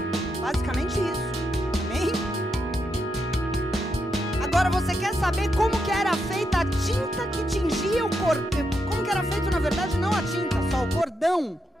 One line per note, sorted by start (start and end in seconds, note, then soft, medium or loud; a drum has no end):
0.00 0.20 F#2 medium
0.00 0.50 A#3 medium
0.00 0.50 D#4 medium
0.00 0.23 E4 medium
0.00 0.50 G#4 medium
0.13 snare loud
0.13 closed hi-hat medium
0.24 0.41 D#2 medium
0.34 0.49 F#4 medium
0.34 closed hi-hat medium
0.53 0.96 E2 medium
0.53 4.49 A#3 medium
0.53 0.83 B3 medium
0.53 4.49 D#4 medium
0.53 4.49 G#4 medium
0.53 kick loud
0.53 closed hi-hat medium
0.74 kick medium
0.74 closed hi-hat medium
0.94 1.03 G#2 medium
0.94 1.23 F#4 medium
0.94 closed hi-hat medium
1.14 1.66 B1 medium
1.14 closed hi-hat medium
1.34 1.49 E4 medium
1.34 snare soft
1.34 closed hi-hat medium
1.54 1.83 F#4 medium
1.54 kick medium
1.54 snare soft
1.54 closed hi-hat medium
1.73 1.91 D#2 medium
1.73 snare loud
1.73 closed hi-hat medium
1.93 2.20 E2 medium
1.93 2.23 E4 medium
1.93 closed hi-hat medium
2.14 snare loud
2.14 closed hi-hat medium
2.24 2.41 G#2 medium
2.34 2.48 F#4 medium
2.34 closed hi-hat medium
2.54 2.95 E2 medium
2.54 2.82 B3 medium
2.54 kick loud
2.54 closed hi-hat medium
2.74 kick medium
2.74 closed hi-hat medium
2.94 3.02 G#2 medium
2.94 3.22 F#4 medium
2.94 closed hi-hat medium
3.14 3.66 B1 medium
3.14 snare soft
3.14 closed hi-hat medium
3.33 3.48 E4 medium
3.33 kick loud
3.33 closed hi-hat medium
3.54 3.82 F#4 medium
3.54 kick medium
3.54 closed hi-hat medium
3.74 3.91 D#2 medium
3.74 snare loud
3.74 closed hi-hat medium
3.93 4.11 A#2 medium
3.93 4.22 E4 medium
3.93 closed hi-hat medium
4.13 4.31 G#2 medium
4.13 4.33 G#5 medium
4.13 snare loud
4.13 closed hi-hat medium
4.33 4.51 F#2 medium
4.33 4.48 F#4 medium
4.33 4.53 E5 medium
4.33 kick medium
4.33 closed hi-hat medium
4.53 4.95 F#2 medium
4.53 8.49 A#3 medium
4.53 4.82 C#4 medium
4.53 8.49 D#4 medium
4.53 8.49 G#4 medium
4.53 kick loud
4.53 closed hi-hat medium
4.73 kick medium
4.73 closed hi-hat medium
4.93 5.02 A#2 medium
4.93 5.21 F#4 medium
4.93 closed hi-hat medium
5.13 5.65 C#2 medium
5.13 closed hi-hat medium
5.33 5.47 E4 medium
5.33 closed hi-hat medium
5.53 5.82 F#4 medium
5.53 kick medium
5.53 closed hi-hat medium
5.73 5.90 D#2 medium
5.73 snare loud
5.73 closed hi-hat medium
5.92 6.19 F#2 medium
5.92 6.21 E4 medium
5.92 closed hi-hat medium
6.13 snare loud
6.13 closed hi-hat medium
6.23 6.40 A#2 medium
6.32 6.47 F#4 medium
6.32 snare soft
6.32 closed hi-hat medium
6.52 6.94 F#2 medium
6.52 6.81 C#4 medium
6.52 kick loud
6.52 closed hi-hat medium
6.72 kick medium
6.72 snare soft
6.72 closed hi-hat medium
6.93 7.01 A#2 medium
6.93 7.21 F#4 medium
6.93 closed hi-hat medium
7.13 7.64 C#2 medium
7.13 closed hi-hat medium
7.32 7.46 E4 medium
7.32 closed hi-hat medium
7.52 7.81 F#4 medium
7.52 kick medium
7.52 closed hi-hat medium
7.72 7.90 D#2 medium
7.72 snare loud
7.72 closed hi-hat medium
7.92 8.19 F#2 medium
7.92 8.20 E4 medium
7.92 closed hi-hat medium
8.12 snare loud
8.12 closed hi-hat medium
8.23 8.40 A#2 medium
8.32 8.46 F#4 medium
8.32 closed hi-hat medium
8.52 8.94 F#2 medium
8.52 11.01 A#3 medium
8.52 8.81 C#4 medium
8.52 11.01 D#4 medium
8.52 11.01 A#4 medium
8.52 kick loud
8.52 closed hi-hat medium
8.72 kick medium
8.72 snare soft
8.72 closed hi-hat medium
8.92 9.01 A#2 medium
8.92 9.21 F#4 medium
8.92 closed hi-hat medium
9.12 9.64 C#2 medium
9.12 closed hi-hat medium
9.32 9.47 E4 medium
9.32 closed hi-hat medium
9.52 9.81 F#4 medium
9.52 kick medium
9.52 closed hi-hat medium
9.71 9.89 D#2 medium
9.71 snare loud
9.71 closed hi-hat medium
9.91 10.18 F#2 medium
9.91 10.20 E4 medium
9.91 closed hi-hat medium
10.12 snare loud
10.12 closed hi-hat medium
10.22 10.39 A#2 medium
10.31 10.47 F#4 medium
10.31 closed hi-hat medium
10.51 10.93 F#2 loud
10.51 10.80 C#4 medium
10.51 kick loud
10.51 closed hi-hat medium
10.71 kick medium
10.71 snare soft
10.71 closed hi-hat medium
10.91 11.00 A#2 medium
10.91 11.01 F#4 medium
10.91 closed hi-hat medium